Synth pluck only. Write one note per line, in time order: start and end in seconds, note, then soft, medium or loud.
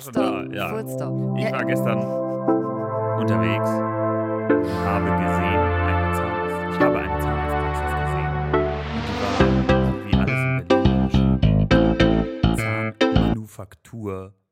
0.17 2.44 C4 medium
0.17 2.44 E4 medium
0.17 2.44 G4 medium
0.17 2.44 C5 medium
2.48 4.46 C4 medium
2.48 4.46 E4 medium
2.48 4.46 A4 medium
2.48 4.46 C5 medium
4.49 6.76 D4 medium
4.49 6.77 F4 medium
4.49 6.77 A4 medium
4.49 6.77 C5 medium
6.80 8.50 D4 medium
6.80 8.50 F#4 medium
6.80 8.50 A4 medium
6.80 8.51 D5 medium
8.53 9.40 D4 medium
8.53 9.40 F#4 medium
8.53 9.40 A4 medium
8.53 9.40 E5 medium
9.40 9.57 C4 medium
9.40 9.57 E4 medium
9.40 9.57 G4 medium
9.40 9.58 C5 loud
9.69 10.29 C4 loud
9.69 10.29 E4 medium
9.69 10.29 G4 medium
9.69 10.29 C5 loud
10.70 11.30 C4 loud
10.70 11.30 E4 medium
10.70 11.30 G4 medium
10.70 11.30 C5 loud
11.71 11.88 C4 medium
11.71 11.88 E4 medium
11.71 11.88 A4 medium
11.71 11.88 C5 loud
12.00 12.60 C4 loud
12.00 12.60 E4 medium
12.00 12.60 A4 medium
12.00 12.60 C5 loud
13.01 13.34 C4 medium
13.01 13.34 E4 medium
13.01 13.34 A4 medium
13.01 13.34 C5 loud